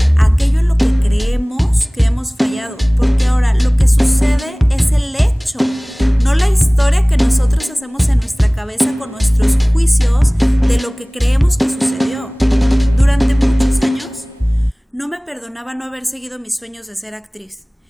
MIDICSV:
0, 0, Header, 1, 3, 480
1, 0, Start_track
1, 0, Tempo, 800000
1, 959, Time_signature, 4, 2, 24, 8
1, 8830, End_track
2, 0, Start_track
2, 0, Title_t, "Sub bass"
2, 0, Program_c, 0, 38
2, 1, Note_on_c, 0, 38, 98
2, 213, Note_off_c, 0, 38, 0
2, 240, Note_on_c, 0, 33, 90
2, 698, Note_off_c, 0, 33, 0
2, 720, Note_on_c, 0, 28, 88
2, 831, Note_off_c, 0, 28, 0
2, 956, Note_on_c, 0, 33, 100
2, 1069, Note_off_c, 0, 33, 0
2, 1680, Note_on_c, 0, 33, 95
2, 2618, Note_off_c, 0, 33, 0
2, 2879, Note_on_c, 0, 33, 99
2, 2990, Note_off_c, 0, 33, 0
2, 3599, Note_on_c, 0, 33, 99
2, 4538, Note_off_c, 0, 33, 0
2, 4796, Note_on_c, 0, 33, 99
2, 4909, Note_off_c, 0, 33, 0
2, 5520, Note_on_c, 0, 33, 100
2, 6458, Note_off_c, 0, 33, 0
2, 6719, Note_on_c, 0, 33, 96
2, 6830, Note_off_c, 0, 33, 0
2, 7439, Note_on_c, 0, 33, 96
2, 7915, Note_off_c, 0, 33, 0
2, 7919, Note_on_c, 0, 33, 88
2, 8160, Note_on_c, 0, 31, 80
2, 8169, Note_off_c, 0, 33, 0
2, 8271, Note_off_c, 0, 31, 0
2, 8639, Note_on_c, 0, 33, 83
2, 8830, Note_off_c, 0, 33, 0
2, 8830, End_track
3, 0, Start_track
3, 0, Title_t, "Drums"
3, 1, Note_on_c, 9, 42, 72
3, 61, Note_off_c, 9, 42, 0
3, 129, Note_on_c, 9, 36, 87
3, 189, Note_off_c, 9, 36, 0
3, 239, Note_on_c, 9, 42, 65
3, 299, Note_off_c, 9, 42, 0
3, 477, Note_on_c, 9, 42, 81
3, 485, Note_on_c, 9, 38, 94
3, 537, Note_off_c, 9, 42, 0
3, 545, Note_off_c, 9, 38, 0
3, 718, Note_on_c, 9, 42, 66
3, 778, Note_off_c, 9, 42, 0
3, 956, Note_on_c, 9, 36, 101
3, 957, Note_on_c, 9, 42, 78
3, 1016, Note_off_c, 9, 36, 0
3, 1017, Note_off_c, 9, 42, 0
3, 1084, Note_on_c, 9, 42, 43
3, 1144, Note_off_c, 9, 42, 0
3, 1197, Note_on_c, 9, 36, 92
3, 1199, Note_on_c, 9, 42, 61
3, 1257, Note_off_c, 9, 36, 0
3, 1259, Note_off_c, 9, 42, 0
3, 1437, Note_on_c, 9, 42, 78
3, 1442, Note_on_c, 9, 38, 110
3, 1497, Note_off_c, 9, 42, 0
3, 1502, Note_off_c, 9, 38, 0
3, 1676, Note_on_c, 9, 42, 65
3, 1736, Note_off_c, 9, 42, 0
3, 1811, Note_on_c, 9, 38, 45
3, 1871, Note_off_c, 9, 38, 0
3, 1918, Note_on_c, 9, 42, 78
3, 1978, Note_off_c, 9, 42, 0
3, 2159, Note_on_c, 9, 42, 68
3, 2219, Note_off_c, 9, 42, 0
3, 2285, Note_on_c, 9, 36, 85
3, 2345, Note_off_c, 9, 36, 0
3, 2395, Note_on_c, 9, 42, 88
3, 2401, Note_on_c, 9, 38, 112
3, 2455, Note_off_c, 9, 42, 0
3, 2461, Note_off_c, 9, 38, 0
3, 2527, Note_on_c, 9, 38, 56
3, 2587, Note_off_c, 9, 38, 0
3, 2634, Note_on_c, 9, 42, 61
3, 2694, Note_off_c, 9, 42, 0
3, 2766, Note_on_c, 9, 36, 103
3, 2826, Note_off_c, 9, 36, 0
3, 2871, Note_on_c, 9, 42, 85
3, 2879, Note_on_c, 9, 36, 99
3, 2931, Note_off_c, 9, 42, 0
3, 2939, Note_off_c, 9, 36, 0
3, 3113, Note_on_c, 9, 42, 64
3, 3117, Note_on_c, 9, 36, 98
3, 3173, Note_off_c, 9, 42, 0
3, 3177, Note_off_c, 9, 36, 0
3, 3242, Note_on_c, 9, 42, 41
3, 3302, Note_off_c, 9, 42, 0
3, 3353, Note_on_c, 9, 46, 76
3, 3361, Note_on_c, 9, 38, 108
3, 3413, Note_off_c, 9, 46, 0
3, 3421, Note_off_c, 9, 38, 0
3, 3598, Note_on_c, 9, 42, 60
3, 3602, Note_on_c, 9, 38, 43
3, 3658, Note_off_c, 9, 42, 0
3, 3662, Note_off_c, 9, 38, 0
3, 3722, Note_on_c, 9, 42, 35
3, 3782, Note_off_c, 9, 42, 0
3, 3835, Note_on_c, 9, 42, 86
3, 3895, Note_off_c, 9, 42, 0
3, 3967, Note_on_c, 9, 36, 83
3, 4027, Note_off_c, 9, 36, 0
3, 4080, Note_on_c, 9, 42, 63
3, 4140, Note_off_c, 9, 42, 0
3, 4315, Note_on_c, 9, 42, 90
3, 4322, Note_on_c, 9, 38, 98
3, 4375, Note_off_c, 9, 42, 0
3, 4382, Note_off_c, 9, 38, 0
3, 4560, Note_on_c, 9, 42, 70
3, 4620, Note_off_c, 9, 42, 0
3, 4796, Note_on_c, 9, 36, 114
3, 4797, Note_on_c, 9, 42, 82
3, 4856, Note_off_c, 9, 36, 0
3, 4857, Note_off_c, 9, 42, 0
3, 4930, Note_on_c, 9, 42, 41
3, 4990, Note_off_c, 9, 42, 0
3, 5038, Note_on_c, 9, 36, 95
3, 5041, Note_on_c, 9, 42, 66
3, 5098, Note_off_c, 9, 36, 0
3, 5101, Note_off_c, 9, 42, 0
3, 5279, Note_on_c, 9, 42, 81
3, 5283, Note_on_c, 9, 38, 106
3, 5339, Note_off_c, 9, 42, 0
3, 5343, Note_off_c, 9, 38, 0
3, 5520, Note_on_c, 9, 42, 67
3, 5580, Note_off_c, 9, 42, 0
3, 5652, Note_on_c, 9, 38, 44
3, 5712, Note_off_c, 9, 38, 0
3, 5761, Note_on_c, 9, 42, 79
3, 5821, Note_off_c, 9, 42, 0
3, 6004, Note_on_c, 9, 42, 70
3, 6064, Note_off_c, 9, 42, 0
3, 6130, Note_on_c, 9, 36, 93
3, 6190, Note_off_c, 9, 36, 0
3, 6240, Note_on_c, 9, 42, 89
3, 6250, Note_on_c, 9, 38, 106
3, 6300, Note_off_c, 9, 42, 0
3, 6310, Note_off_c, 9, 38, 0
3, 6372, Note_on_c, 9, 38, 52
3, 6432, Note_off_c, 9, 38, 0
3, 6474, Note_on_c, 9, 42, 75
3, 6534, Note_off_c, 9, 42, 0
3, 6723, Note_on_c, 9, 42, 60
3, 6783, Note_off_c, 9, 42, 0
3, 6846, Note_on_c, 9, 36, 87
3, 6906, Note_off_c, 9, 36, 0
3, 6959, Note_on_c, 9, 42, 80
3, 6964, Note_on_c, 9, 38, 107
3, 7019, Note_off_c, 9, 42, 0
3, 7024, Note_off_c, 9, 38, 0
3, 7083, Note_on_c, 9, 42, 76
3, 7087, Note_on_c, 9, 38, 90
3, 7143, Note_off_c, 9, 42, 0
3, 7147, Note_off_c, 9, 38, 0
3, 7201, Note_on_c, 9, 42, 76
3, 7202, Note_on_c, 9, 38, 94
3, 7261, Note_off_c, 9, 42, 0
3, 7262, Note_off_c, 9, 38, 0
3, 7440, Note_on_c, 9, 42, 64
3, 7449, Note_on_c, 9, 38, 87
3, 7500, Note_off_c, 9, 42, 0
3, 7504, Note_on_c, 9, 42, 72
3, 7509, Note_off_c, 9, 38, 0
3, 7510, Note_on_c, 9, 38, 91
3, 7564, Note_off_c, 9, 42, 0
3, 7566, Note_on_c, 9, 42, 57
3, 7569, Note_off_c, 9, 38, 0
3, 7569, Note_on_c, 9, 38, 83
3, 7624, Note_off_c, 9, 42, 0
3, 7624, Note_on_c, 9, 42, 67
3, 7628, Note_off_c, 9, 38, 0
3, 7628, Note_on_c, 9, 38, 73
3, 7679, Note_off_c, 9, 42, 0
3, 7679, Note_on_c, 9, 42, 82
3, 7688, Note_off_c, 9, 38, 0
3, 7739, Note_off_c, 9, 42, 0
3, 7802, Note_on_c, 9, 36, 86
3, 7862, Note_off_c, 9, 36, 0
3, 7921, Note_on_c, 9, 42, 71
3, 7924, Note_on_c, 9, 38, 101
3, 7981, Note_off_c, 9, 42, 0
3, 7984, Note_off_c, 9, 38, 0
3, 8045, Note_on_c, 9, 42, 81
3, 8054, Note_on_c, 9, 38, 105
3, 8105, Note_off_c, 9, 42, 0
3, 8114, Note_off_c, 9, 38, 0
3, 8161, Note_on_c, 9, 42, 83
3, 8162, Note_on_c, 9, 38, 88
3, 8221, Note_off_c, 9, 42, 0
3, 8222, Note_off_c, 9, 38, 0
3, 8289, Note_on_c, 9, 42, 78
3, 8296, Note_on_c, 9, 38, 97
3, 8349, Note_off_c, 9, 42, 0
3, 8356, Note_off_c, 9, 38, 0
3, 8398, Note_on_c, 9, 42, 63
3, 8458, Note_off_c, 9, 42, 0
3, 8830, End_track
0, 0, End_of_file